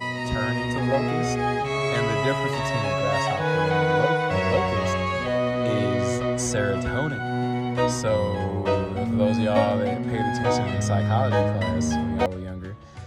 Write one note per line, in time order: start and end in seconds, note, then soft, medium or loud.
0.00 1.63 B2 soft
0.00 0.73 D#5 soft
0.00 0.17 B5 medium
0.18 0.79 A#5 medium
0.77 2.55 G#4 medium
0.77 1.65 D#5 soft
0.77 0.95 G#5 medium
0.93 1.09 E5 medium
1.08 1.37 F#5 medium
1.37 1.66 G#5 medium
1.67 3.37 C#3 medium
1.67 2.52 E5 soft
1.67 1.97 C#6 medium
1.95 2.55 B5 medium
2.53 3.40 C#5 medium
2.53 3.39 E5 medium
2.53 2.83 A#5 medium
2.83 2.91 G#5 medium
3.12 3.28 A#5 medium
3.27 3.39 F#5 medium
3.40 4.32 D#3 medium
3.40 4.27 B4 medium
3.40 4.29 B4 medium
3.40 3.71 G#5 medium
3.70 4.32 F#5 medium
4.30 5.25 F#2 medium
4.30 4.77 A#4 medium
4.30 5.24 C#5 medium
4.30 4.57 E5 medium
4.56 4.67 F#5 medium
4.66 4.78 E5 medium
4.76 5.27 G#4 soft
4.76 4.87 D#5 medium
4.85 4.94 E5 medium
4.95 5.28 C#5 medium
5.25 6.92 B2 medium
5.25 6.95 F#4 soft
5.25 6.85 B4 soft
5.25 6.13 D#5 soft
6.20 6.28 D#5 soft
6.53 6.86 E5 soft
6.84 7.16 F#5 soft
7.16 7.91 B2 medium
7.16 7.73 F#5 medium
7.77 7.91 D#4 soft
7.77 7.91 B4 soft
7.77 7.85 A#5 medium
8.06 8.81 F#2 soft
8.06 8.34 B5 medium
8.35 8.43 G#5 medium
8.65 8.79 D#4 soft
8.65 8.79 B4 soft
8.65 8.74 E5 medium
8.95 9.70 A#2 medium
8.95 9.04 F#5 soft
9.25 9.55 G#5 medium
9.55 9.69 C#4 soft
9.55 9.69 C#5 soft
9.55 9.63 A#5 medium
9.85 10.58 B2 medium
9.85 9.93 F#5 medium
10.14 10.46 G#5 medium
10.44 10.58 D#4 soft
10.44 10.58 B4 soft
10.44 10.69 F#5 medium
10.67 10.75 E5 soft
10.73 11.46 G#2 medium
10.73 11.31 D#5 medium
11.31 11.45 D#4 medium
11.31 11.46 B4 soft
11.31 11.39 G#5 medium
11.61 12.26 D#2 medium
11.61 11.69 B5 medium
11.91 11.99 G#5 medium
12.19 12.26 D#4 soft
12.19 12.26 B4 soft
12.19 12.26 F#5 medium